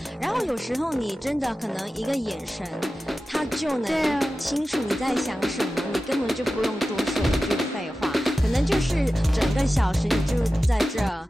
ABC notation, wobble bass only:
X:1
M:4/4
L:1/8
Q:1/4=173
K:C
V:1 name="Wobble bass" clef=bass
A,,,2 z E,,,3 E,,,2 | A,,,2 A,,,6 | A,,,2 z E,,,3 E,,,2 | A,,,2 z E,,,3 A,,,2 |
A,,,2 z E,,,3 E,,,2 | A,,,2 z A,,, z4 | A,,,3 A,,,3 G,,,2 | A,,,3 A,,,2 z2 B,,, |]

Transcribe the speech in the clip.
然后有时候你真的可能一个眼神。她就能清楚你在想什么，你根本就不用多说一句废话，可能就是整个小时你就在这